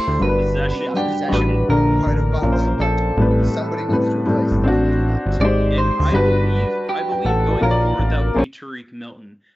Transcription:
0.00 0.14 A3 medium
0.00 0.15 E4 medium
0.00 0.16 G4 medium
0.00 0.16 C5 loud
0.00 0.22 C5 medium
0.07 0.19 D2 medium
0.19 0.73 G1 medium
0.19 0.88 G3 medium
0.19 0.89 D4 medium
0.19 0.90 F#4 medium
0.19 0.29 A#4 medium
0.19 0.97 B4 loud
0.29 0.94 B4 medium
0.94 1.27 G3 medium
0.94 1.28 D4 medium
0.94 1.33 G4 medium
0.94 1.30 F#5 medium
0.98 1.31 D5 medium
1.28 1.64 A1 medium
1.28 1.67 G3 medium
1.28 1.68 D4 medium
1.28 1.68 F#4 medium
1.33 1.69 B4 medium
1.33 1.70 B4 medium
1.68 2.01 A#1 loud
1.68 2.37 D3 medium
1.68 2.38 A#3 medium
1.68 2.39 D4 medium
1.68 2.81 A#4 medium
1.73 2.39 A#4 medium
2.06 2.38 A1 medium
2.42 2.75 A#1 loud
2.42 3.11 A#2 medium
2.42 3.12 A#3 medium
2.42 3.13 C#4 medium
2.46 2.52 A#4 medium
2.53 3.17 C5 medium
2.80 3.12 A#1 medium
2.80 4.99 A4 medium
3.17 3.49 A1 loud
3.17 3.86 A2 medium
3.17 3.87 G3 medium
3.17 3.87 C4 medium
3.21 3.88 B4 medium
3.89 4.24 A2 medium
3.89 4.25 G3 medium
3.89 4.25 C4 medium
3.93 4.26 B4 medium
4.26 4.64 A2 medium
4.26 4.64 G3 medium
4.26 4.62 C4 medium
4.26 4.66 A4 medium
4.51 4.67 G1 medium
4.64 5.17 A1 loud
4.64 5.33 C4 medium
4.64 5.34 D4 medium
4.68 5.35 F#4 loud
5.26 5.37 G1 medium
5.39 5.91 G#1 loud
5.39 6.09 G#3 medium
5.39 6.09 D#4 medium
5.39 5.78 D5 loud
5.43 6.10 G4 medium
5.43 6.11 C5 loud
5.78 6.11 C5 loud
5.99 6.11 D2 medium
6.11 6.65 G1 loud
6.11 6.81 G3 medium
6.11 6.82 D4 medium
6.11 6.82 F#4 medium
6.11 6.89 B4 loud
6.16 6.83 B4 loud
6.89 7.26 G4 medium
7.12 7.24 B4 medium
7.12 7.24 G5 medium
7.25 7.56 A1 medium
7.25 7.62 A4 medium
7.25 7.47 A4 medium
7.25 7.47 F#5 medium
7.49 7.83 F#4 medium
7.49 7.69 D5 medium
7.60 7.93 A#1 loud
7.60 8.29 A#3 medium
7.60 8.30 F4 loud
7.60 8.31 A#4 medium
7.60 8.44 A#4 loud
7.64 7.71 C#5 medium
7.71 8.35 D5 loud
7.99 8.30 A1 medium
8.35 8.44 A#1 loud
8.35 8.44 A#3 medium
8.35 8.44 G#4 medium
8.35 8.44 C5 medium
8.39 8.44 C#4 loud

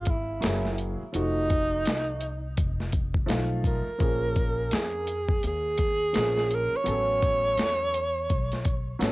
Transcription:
0.00 0.40 G#1 medium
0.00 0.11 F4 medium
0.06 kick medium
0.06 closed hi-hat medium
0.10 0.80 E4 medium
0.41 0.98 F#1 medium
0.41 1.00 F#3 medium
0.41 1.01 A#3 medium
0.41 1.01 E4 medium
0.41 1.02 G#4 medium
0.41 snare loud
0.41 closed hi-hat medium
0.65 snare soft
0.78 closed hi-hat medium
1.01 muted upright bass stroke soft
1.12 1.83 F1 loud
1.12 2.22 F3 medium
1.12 2.23 A3 medium
1.12 2.23 D#4 medium
1.12 2.54 D#4 loud
1.12 2.24 F#4 medium
1.12 closed hi-hat medium
1.50 kick medium
1.50 closed hi-hat medium
1.85 2.54 C2 medium
1.85 snare loud
1.85 closed hi-hat medium
2.21 closed hi-hat medium
2.57 3.26 F1 loud
2.57 kick loud
2.57 closed hi-hat loud
2.80 snare soft
2.92 kick loud
2.92 closed hi-hat medium
3.14 kick medium
3.26 3.84 B1 medium
3.26 3.86 F3 medium
3.26 3.86 A3 medium
3.26 3.87 D#4 medium
3.26 3.87 F4 loud
3.26 snare loud
3.26 closed hi-hat medium
3.64 4.76 A#4 loud
3.64 kick medium
3.64 closed hi-hat medium
3.87 muted upright bass stroke soft
3.98 4.68 A#1 loud
3.98 5.08 F3 medium
3.98 5.09 A#3 medium
3.98 5.09 C#4 medium
3.98 5.10 G#4 medium
3.98 kick loud
3.98 closed hi-hat medium
4.36 kick medium
4.36 closed hi-hat medium
4.71 5.40 F2 medium
4.71 5.45 G#4 medium
4.71 snare loud
4.71 closed hi-hat medium
5.07 closed hi-hat medium
5.29 kick medium
5.43 6.12 D#2 medium
5.43 closed hi-hat loud
5.47 6.56 G#4 loud
5.78 kick medium
5.78 closed hi-hat medium
6.13 6.70 A#1 loud
6.13 6.72 F3 medium
6.13 6.73 A#3 medium
6.13 6.73 C#4 medium
6.13 6.73 G#4 medium
6.13 snare loud
6.13 closed hi-hat medium
6.37 snare soft
6.51 closed hi-hat medium
6.55 6.78 A#4 loud
6.73 9.03 C#5 loud
6.73 muted upright bass stroke soft
6.84 7.54 A1 loud
6.84 7.94 F#3 medium
6.84 7.94 B3 medium
6.84 7.95 C#4 medium
6.84 7.96 A4 medium
6.84 closed hi-hat medium
7.22 kick medium
7.22 closed hi-hat medium
7.57 8.26 E2 loud
7.57 snare loud
7.57 closed hi-hat medium
7.94 closed hi-hat medium
8.30 8.98 B1 medium
8.30 kick medium
8.30 closed hi-hat loud
8.52 snare soft
8.52 closed hi-hat soft
8.65 kick medium
8.65 closed hi-hat medium
8.99 9.11 A1 medium
8.99 9.11 F#3 medium
8.99 9.11 B3 medium
8.99 9.11 C#4 medium
8.99 9.11 A4 medium
8.99 snare loud
8.99 closed hi-hat medium

